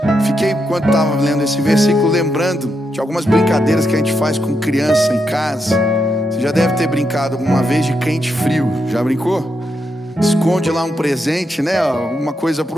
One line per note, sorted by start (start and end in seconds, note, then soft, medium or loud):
0.03 0.81 C#3 medium
0.03 0.83 G#3 medium
0.03 0.85 C#4 medium
0.08 0.85 E5 loud
0.82 1.64 C#3 medium
0.82 1.65 G#3 medium
0.87 1.67 C#4 medium
0.87 1.67 C#5 loud
1.65 3.24 C#3 medium
1.65 3.25 G#3 medium
1.65 3.26 C#4 medium
1.70 2.88 G#4 medium
3.26 5.65 A2 medium
3.26 5.67 F#3 medium
3.30 5.68 E4 medium
3.30 3.69 A4 loud
3.70 4.85 C#5 medium
4.89 5.69 D#5 loud
5.66 6.53 A2 medium
5.66 6.53 F#3 medium
5.70 6.55 E4 medium
5.70 6.55 C#5 loud
6.53 7.44 B2 medium
6.53 7.46 F#3 medium
6.53 7.47 E4 medium
6.58 7.47 C#5 loud
7.45 8.36 B2 medium
7.45 8.36 F#3 medium
7.45 8.39 E4 medium
7.51 9.75 B4 medium
8.37 10.16 B2 medium
8.37 10.17 F#3 soft
8.41 10.18 D#4 soft
10.16 12.76 E3 medium
10.16 12.76 G#3 medium
10.21 12.76 E4 soft
10.21 10.64 G#4 medium
10.66 11.69 B4 medium
11.74 11.93 D#5 medium
11.94 12.76 C#5 medium